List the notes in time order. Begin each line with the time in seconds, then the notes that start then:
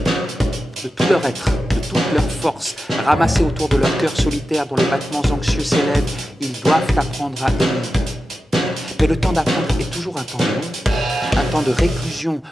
0.05 snare, closed hi-hat
0.29 closed hi-hat
0.40 kick, closed hi-hat
0.53 closed hi-hat
0.76 closed hi-hat
0.99 snare, closed hi-hat
1.23 closed hi-hat
1.35 closed hi-hat
1.47 kick, closed hi-hat
1.70 kick, closed hi-hat
1.83 closed hi-hat
1.94 snare, closed hi-hat
2.18 kick, closed hi-hat
2.29 closed hi-hat
2.42 closed hi-hat
2.65 closed hi-hat
2.77 closed hi-hat
2.89 snare
3.12 mid tom
3.24 floor tom
3.35 kick, closed hi-hat
3.59 closed hi-hat
3.71 kick, closed hi-hat
3.83 snare, closed hi-hat
4.07 closed hi-hat
4.19 kick, closed hi-hat
4.31 closed hi-hat
4.54 closed hi-hat
4.77 snare, closed hi-hat
5.01 closed hi-hat
5.12 closed hi-hat
5.24 kick, closed hi-hat
5.48 kick, closed hi-hat
5.59 closed hi-hat
5.71 snare, closed hi-hat
5.95 kick, closed hi-hat
6.07 closed hi-hat
6.18 closed hi-hat
6.42 closed hi-hat
6.54 closed hi-hat
6.65 snare, closed hi-hat
6.89 kick, closed hi-hat
7.00 closed hi-hat
7.13 closed hi-hat
7.36 closed hi-hat
7.48 kick, closed hi-hat
7.60 snare, closed hi-hat
7.83 closed hi-hat
7.94 kick, closed hi-hat
8.06 closed hi-hat
8.30 closed hi-hat
8.52 snare, closed hi-hat
8.76 closed hi-hat
8.88 closed hi-hat
8.99 kick, closed hi-hat
9.23 kick, closed hi-hat
9.35 closed hi-hat
9.46 snare, closed hi-hat
9.69 kick, closed hi-hat
9.80 closed hi-hat
9.93 closed hi-hat
10.17 closed hi-hat
10.28 closed hi-hat
10.39 snare, closed hi-hat
10.62 closed hi-hat
10.74 closed hi-hat
10.86 kick, crash
11.09 open hi-hat
11.22 snare
11.32 kick, snare, open hi-hat
11.56 open hi-hat
11.78 kick, open hi-hat
12.02 open hi-hat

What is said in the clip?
De tout leur être, de toute leur force, ramassée autour de leur cœur solitaire dont les battements anxieux s'élèvent, ils doivent apprendre à aimer. Mais le temps d'apprendre est toujours un temps long, un temps de réclusion.